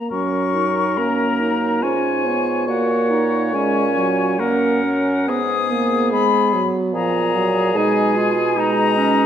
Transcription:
0.00 0.11 A#3 soft
0.00 0.10 A#5 soft
0.10 1.84 F#2 medium
0.10 0.99 F#3 soft
0.10 0.55 C#4 soft
0.10 1.84 A#4 soft
0.10 0.99 C#6 medium
0.54 0.99 D#4 soft
0.97 1.85 A#3 soft
0.97 1.41 C#4 soft
0.97 1.84 A#5 medium
1.40 1.83 D#4 soft
1.82 2.70 G#2 soft
1.82 2.26 C#4 soft
1.82 2.70 F4 soft
1.82 2.67 C#5 soft
1.82 2.68 G#5 medium
2.25 2.70 B3 soft
2.68 4.41 A#2 medium
2.68 3.56 A#3 soft
2.68 3.12 F#4 soft
2.68 4.41 C#5 medium
2.68 3.56 F#5 medium
3.10 3.55 D#4 medium
3.54 3.84 G#3 soft
3.54 4.39 C#4 medium
3.54 4.41 G#5 medium
3.97 4.41 F#3 medium
4.39 5.31 F#2 medium
4.39 4.84 A#3 medium
4.39 5.28 C#4 medium
4.39 5.28 A#4 soft
4.39 5.31 F#5 medium
4.84 5.30 C#4 medium
5.28 6.67 G#2 medium
5.28 5.72 B3 medium
5.28 7.46 B3 medium
5.28 6.64 G#4 medium
5.28 6.12 D#6 medium
5.71 6.14 A#3 medium
6.12 6.54 G#3 medium
6.12 6.67 B5 medium
6.53 6.95 F#3 medium
6.93 7.77 A#2 medium
6.93 7.36 F3 medium
6.93 8.60 G#4 medium
6.93 7.78 A#5 medium
7.35 7.74 F#3 medium
7.75 9.26 B2 medium
7.75 8.31 G#3 medium
7.75 8.18 D#4 medium
7.75 8.62 G#5 medium
8.16 8.59 F4 medium
8.57 9.26 G#3 medium
8.57 8.96 D#4 medium
8.57 9.26 D#4 medium
8.57 9.26 A#5 loud
8.97 9.26 C#4 medium

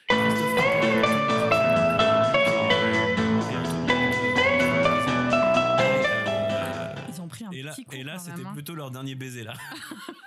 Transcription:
0.10 0.32 A1 medium
0.10 0.33 A2 medium
0.10 0.34 E3 medium
0.10 0.34 A3 medium
0.10 0.59 B4 medium
0.10 closed hi-hat medium
0.35 0.56 A2 medium
0.35 0.56 E3 medium
0.35 closed hi-hat medium
0.57 0.90 A1 medium
0.57 0.80 A2 medium
0.57 0.80 E3 medium
0.57 1.03 C#5 medium
0.57 closed hi-hat medium
0.82 1.04 A2 medium
0.82 1.04 E3 medium
0.82 1.05 A3 loud
0.82 closed hi-hat medium
0.94 1.15 A2 medium
1.03 1.27 A2 medium
1.03 1.27 E3 medium
1.03 1.48 D5 medium
1.03 closed hi-hat medium
1.28 1.60 A1 medium
1.28 1.51 A2 medium
1.28 1.51 E3 medium
1.28 1.51 A3 medium
1.28 closed hi-hat medium
1.52 1.74 A2 medium
1.52 1.74 E3 medium
1.52 1.96 E5 medium
1.52 closed hi-hat medium
1.64 1.96 E2 medium
1.76 1.97 A2 medium
1.76 1.98 E3 medium
1.76 closed hi-hat medium
1.99 2.21 A1 medium
1.99 2.22 A2 medium
1.99 2.22 E3 medium
1.99 2.22 A3 medium
1.99 2.32 E5 medium
1.99 closed hi-hat medium
2.23 2.45 A2 medium
2.23 2.45 E3 medium
2.23 closed hi-hat medium
2.34 2.71 C#5 medium
2.46 2.78 A1 medium
2.46 2.68 A2 medium
2.46 2.68 E3 medium
2.46 closed hi-hat medium
2.70 2.93 A2 medium
2.70 2.93 E3 medium
2.70 2.94 A3 medium
2.70 3.14 B4 medium
2.70 closed hi-hat medium
2.82 3.03 A2 medium
2.93 3.15 A2 medium
2.93 3.16 E3 medium
2.93 closed hi-hat medium
3.17 3.50 A1 medium
3.17 3.40 A2 medium
3.17 3.40 E3 medium
3.17 3.40 A3 medium
3.17 closed hi-hat medium
3.41 3.63 A2 medium
3.41 3.63 E3 medium
3.41 closed hi-hat medium
3.53 3.85 E2 medium
3.64 3.86 A2 medium
3.64 3.86 E3 medium
3.64 closed hi-hat medium
3.88 4.10 E1 medium
3.88 4.11 E2 medium
3.88 4.11 B2 medium
3.88 4.11 E3 medium
3.88 4.38 B4 medium
3.88 closed hi-hat medium
4.12 4.34 E2 medium
4.12 4.34 B2 medium
4.12 closed hi-hat medium
4.35 4.67 E1 medium
4.35 4.57 E2 medium
4.35 4.57 B2 medium
4.35 4.85 C#5 medium
4.35 closed hi-hat medium
4.59 4.82 E2 medium
4.59 4.82 B2 medium
4.59 4.82 E3 medium
4.59 closed hi-hat medium
4.71 4.92 E2 medium
4.83 5.05 E2 medium
4.83 5.32 D5 loud
4.83 closed hi-hat medium
5.07 5.38 E1 medium
5.07 5.29 E2 medium
5.07 5.30 B2 medium
5.07 5.30 E3 medium
5.07 closed hi-hat medium
5.30 5.52 E2 medium
5.30 5.53 B2 medium
5.30 5.54 E5 medium
5.30 closed hi-hat medium
5.42 5.74 B1 medium
5.54 5.76 E2 medium
5.54 5.76 B2 medium
5.54 5.80 E5 medium
5.54 closed hi-hat medium
5.78 5.99 E1 medium
5.78 6.00 E3 medium
5.78 6.01 G3 medium
5.78 6.01 C4 medium
5.78 6.03 C5 medium
5.78 closed hi-hat medium
6.02 6.24 E3 medium
6.02 6.24 G3 medium
6.02 6.25 D5 medium
6.02 closed hi-hat medium
6.26 6.57 E1 medium
6.26 6.47 E3 medium
6.26 6.47 G3 medium
6.26 6.93 E5 medium
6.26 closed hi-hat medium
6.49 6.71 E3 medium
6.49 6.72 G3 medium
6.49 6.72 C4 loud
6.49 closed hi-hat medium
6.61 6.82 E2 medium
6.73 6.94 E3 medium
6.73 6.94 G3 medium
6.73 closed hi-hat medium
6.96 7.28 E1 medium
6.96 7.19 E3 medium
6.96 7.19 G3 medium
6.96 7.19 C4 medium
6.96 closed hi-hat medium
7.20 7.41 E3 medium
7.20 7.42 G3 medium
7.20 closed hi-hat medium
7.32 7.63 G1 medium
7.44 7.65 E3 medium
7.44 7.65 G3 medium
7.44 closed hi-hat medium

